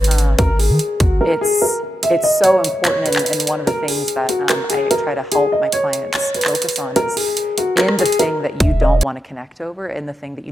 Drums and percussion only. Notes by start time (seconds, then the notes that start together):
0.04 closed hi-hat
0.11 closed hi-hat
0.18 closed hi-hat
0.39 kick, closed hi-hat
0.60 open hi-hat
0.79 closed hi-hat
1.00 kick, closed hi-hat
2.03 closed hi-hat
2.44 closed hi-hat
2.64 closed hi-hat
2.85 clap, closed hi-hat
3.06 closed hi-hat
3.13 clap, closed hi-hat
3.19 closed hi-hat
3.26 closed hi-hat
3.33 closed hi-hat
3.40 closed hi-hat
3.47 closed hi-hat
3.67 closed hi-hat
3.88 open hi-hat
4.08 closed hi-hat
4.29 closed hi-hat
4.49 clap, closed hi-hat
4.70 closed hi-hat
4.91 closed hi-hat
5.32 closed hi-hat
5.72 closed hi-hat
5.93 closed hi-hat
6.13 clap, closed hi-hat
6.34 closed hi-hat
6.41 clap, closed hi-hat
6.48 closed hi-hat
6.55 closed hi-hat
6.62 closed hi-hat
6.69 closed hi-hat
6.76 closed hi-hat
6.96 closed hi-hat
7.17 open hi-hat
7.37 closed hi-hat
7.58 closed hi-hat
7.78 clap, closed hi-hat
7.88 cross-stick
7.99 closed hi-hat
8.06 closed hi-hat
8.12 closed hi-hat
8.19 closed hi-hat
8.60 kick, closed hi-hat